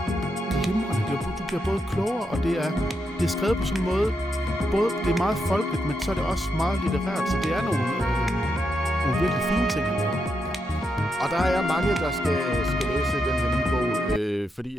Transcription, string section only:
Already playing: F#3 F5 G#5 C#6
2.33 F4 D#5 C6 C#6
6.87 F#3 F5 G#5
11.39 F4 D#5 C6

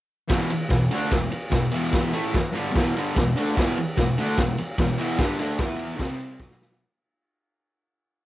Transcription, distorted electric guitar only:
0.28 E2 B2 E3
0.50 muted distorted electric guitar stroke
0.69 E2 B2
0.91 D3 A3 D4
1.12 E2 B2
1.30 muted distorted electric guitar stroke
1.50 E2 B2
1.72 E2 B2 E3
2.12 A2 E3 A3
2.33 muted distorted electric guitar stroke
2.52 G2 D3 G3
2.71 E2 B2 E3
2.95 G2 D3 G3
3.16 E2 B2
3.36 D3 A3 D4
3.55 E2 B2 E3
3.78 muted distorted electric guitar stroke
3.97 E2 B2
4.18 D3 A3 D4
4.37 E2 B2
4.59 muted distorted electric guitar stroke
4.79 E2 B2
4.99 E2 B2 E3
5.20 G2 D3 G3
5.40 D3 A3 D4
5.59 E3 B3 E4
5.98 C3 G3 C4
6.40 B2 F#3 B3

